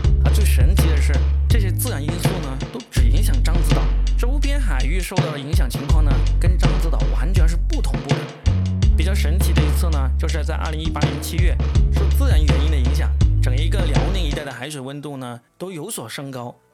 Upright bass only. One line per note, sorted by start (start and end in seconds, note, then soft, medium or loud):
0.04 1.48 C#2 loud
1.51 2.57 G#1 medium
2.97 4.96 F#1 loud
5.90 7.89 F#1 loud
8.46 8.79 F#2 loud
8.83 10.81 C#2 medium
10.85 11.39 D#2 medium
11.39 11.71 C#2 loud
11.75 13.18 C#2 medium
13.21 14.28 G#1 medium